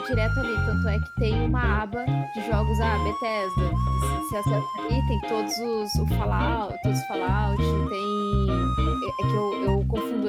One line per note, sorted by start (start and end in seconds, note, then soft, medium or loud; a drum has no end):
0.00 0.11 D#4 medium
0.00 0.12 G#4 medium
0.00 0.12 C5 medium
0.00 0.13 G5 medium
0.06 0.15 G#6 medium
0.13 0.38 G#1 medium
0.13 1.33 F6 loud
0.13 muted clean electric guitar stroke medium
0.28 muted clean electric guitar stroke medium
0.43 0.71 D#4 medium
0.43 0.71 G#4 medium
0.43 0.71 C5 medium
0.43 0.71 G5 medium
0.57 0.70 F1 medium
0.72 0.85 F2 medium
0.72 muted clean electric guitar stroke soft
0.87 1.00 D#2 medium
0.87 muted clean electric guitar stroke soft
1.02 muted clean electric guitar stroke soft
1.17 1.30 C2 medium
1.17 muted clean electric guitar stroke soft
1.31 1.45 G#1 medium
1.31 1.52 D#4 medium
1.31 1.46 G#4 loud
1.31 1.46 C5 medium
1.31 1.45 G5 loud
1.47 1.60 C2 medium
1.47 muted clean electric guitar stroke soft
1.62 1.75 C#2 loud
1.62 1.83 D#4 medium
1.62 1.77 G#4 loud
1.62 1.77 C5 loud
1.62 1.77 F5 loud
1.78 muted clean electric guitar stroke soft
1.92 2.08 F5 medium
1.92 muted clean electric guitar stroke soft
1.92 muted fingered electric bass stroke soft
2.06 2.20 C#3 medium
2.06 2.21 D#4 medium
2.06 2.22 G#4 medium
2.06 2.22 C5 medium
2.06 2.22 F5 medium
2.06 2.54 G#5 loud
2.23 muted clean electric guitar stroke soft
2.37 2.51 D#4 medium
2.37 2.52 G#4 medium
2.37 2.52 C5 medium
2.37 2.52 F5 medium
2.52 2.83 C#2 medium
2.52 2.83 A#5 loud
2.52 muted clean electric guitar stroke soft
2.67 muted clean electric guitar stroke soft
2.82 3.07 D#2 loud
2.82 3.09 D#4 loud
2.82 3.10 G#4 loud
2.82 3.10 C5 loud
2.82 3.10 F5 loud
2.82 3.14 C6 loud
3.12 3.72 C#6 loud
3.12 muted clean electric guitar stroke soft
3.27 muted clean electric guitar stroke soft
3.43 muted clean electric guitar stroke soft
3.57 3.69 C#2 medium
3.57 3.71 D#4 medium
3.57 3.71 G#4 medium
3.57 3.71 C5 medium
3.57 3.72 F5 medium
3.71 3.87 B1 medium
3.71 4.34 C#6 loud
3.71 muted clean electric guitar stroke soft
3.87 4.01 C2 medium
3.87 muted clean electric guitar stroke medium
4.01 4.13 C#2 loud
4.01 4.22 D#4 medium
4.01 4.17 G#4 loud
4.01 4.17 C5 loud
4.01 4.16 F5 loud
4.17 muted clean electric guitar stroke medium
4.31 4.90 C6 loud
4.31 muted fingered electric bass stroke soft
4.31 muted clean electric guitar stroke soft
4.46 4.58 C#3 medium
4.46 4.61 D#4 medium
4.46 4.62 G#4 soft
4.46 4.62 C5 medium
4.46 4.62 F5 medium
4.62 muted clean electric guitar stroke soft
4.78 4.92 D#4 medium
4.78 4.92 G#4 medium
4.78 4.92 C5 medium
4.78 4.93 F5 medium
4.91 5.15 C#2 medium
4.91 5.22 A#5 medium
4.91 muted clean electric guitar stroke soft
5.07 muted clean electric guitar stroke soft
5.20 5.49 D#4 medium
5.20 5.49 G#4 medium
5.20 5.49 C5 medium
5.20 5.49 F5 medium
5.20 5.52 G#5 loud
5.51 5.66 F5 medium
5.51 muted clean electric guitar stroke soft
5.65 6.10 G#5 medium
5.65 muted clean electric guitar stroke soft
5.81 muted clean electric guitar stroke soft
5.95 6.07 D#2 medium
5.95 muted clean electric guitar stroke soft
6.10 6.22 A#1 loud
6.10 6.30 D#4 medium
6.10 6.24 G#4 medium
6.10 6.23 C5 medium
6.10 6.23 F5 medium
6.24 6.40 B1 medium
6.24 muted clean electric guitar stroke soft
6.39 6.52 C2 medium
6.39 6.59 C4 loud
6.39 6.53 E4 loud
6.39 6.53 A#4 loud
6.39 6.53 D#5 loud
6.54 muted clean electric guitar stroke soft
6.69 6.85 F5 medium
6.69 muted clean electric guitar stroke soft
6.69 muted fingered electric bass stroke soft
6.83 6.97 C3 medium
6.83 6.97 C4 soft
6.83 6.98 E4 medium
6.83 6.98 A#4 medium
6.83 6.98 D#5 medium
6.83 7.29 G5 loud
6.98 muted clean electric guitar stroke soft
7.13 7.28 C4 medium
7.13 7.28 E4 medium
7.13 7.29 A#4 medium
7.13 7.29 D#5 medium
7.27 7.53 C2 medium
7.27 7.58 A#5 medium
7.27 muted clean electric guitar stroke medium
7.44 muted clean electric guitar stroke medium
7.57 7.83 D#2 medium
7.57 7.86 C4 medium
7.57 7.86 E4 medium
7.57 7.86 A#4 loud
7.57 7.87 D#5 medium
7.57 7.88 C6 loud
7.87 8.47 D#6 loud
7.87 muted clean electric guitar stroke soft
8.03 muted clean electric guitar stroke medium
8.19 muted clean electric guitar stroke soft
8.33 8.48 C2 medium
8.33 muted clean electric guitar stroke soft
8.48 8.63 A#1 medium
8.48 8.68 C4 medium
8.48 8.63 E4 loud
8.48 8.62 A#4 medium
8.48 8.62 D#5 medium
8.48 9.08 D#6 loud
8.63 8.75 B1 medium
8.63 muted clean electric guitar stroke medium
8.77 8.90 C2 medium
8.77 8.98 C4 medium
8.77 8.92 E4 medium
8.77 8.92 A#4 loud
8.77 8.92 D#5 loud
8.93 muted clean electric guitar stroke medium
9.06 9.67 C6 loud
9.06 muted clean electric guitar stroke soft
9.06 muted fingered electric bass stroke soft
9.21 9.35 C3 medium
9.21 9.36 C4 medium
9.21 9.36 E4 medium
9.21 9.36 A#4 medium
9.21 9.37 D#5 medium
9.37 muted clean electric guitar stroke soft
9.52 9.65 C4 medium
9.52 9.65 E4 medium
9.52 9.66 A#4 medium
9.52 9.66 D#5 medium
9.66 9.92 C2 medium
9.66 9.74 A#5 loud
9.66 muted clean electric guitar stroke soft
9.81 muted clean electric guitar stroke soft
9.95 10.24 C4 medium
9.95 10.24 E4 loud
9.95 10.24 A#4 medium
9.95 10.24 D#5 medium
9.95 10.04 C6 loud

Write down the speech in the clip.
direto ali. Tanto é que tem uma aba de jogos, ah, Bethesda. Você acessa ali, tem todos os o Fallout, todos os Fallout, tem. É é que eu, eu confundo